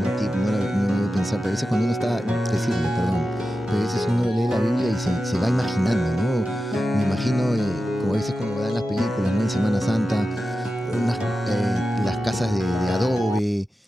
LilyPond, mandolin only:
\new Staff \with { instrumentName = "Mandolin" } { \time 4/4 \key b \major \tempo 4 = 108 b8 dis'8 fis''8 cis''8 dis'8 fis''8 cis''8 fis''8 | ais8 fis'8 gis''8 cis''8 fis'8 gis''8 cis''8 gis''8 | b8 dis'8 fis''8 cis''8 dis'8 fis''8 cis''8 fis''8 | gis8 dis'4 cis''4 e''8 cis''8 e''8 |
b8 dis'8 fis''8 cis''8 dis'8 fis''8 cis''8 fis''8 | ais8 fis'8 gis''8 cis''8 fis'8 gis''8 cis''8 gis''8 | }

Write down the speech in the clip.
un tip, no lo, no lo había pensado, pero a veces cuando uno está, decirlo, perdón, pero a veces uno lee la Biblia y se, se va imaginando, ¿no? Me imagino, eh, como a veces como dan las películas, ¿no? En Semana Santa, unas, eh, las casas de, adobe,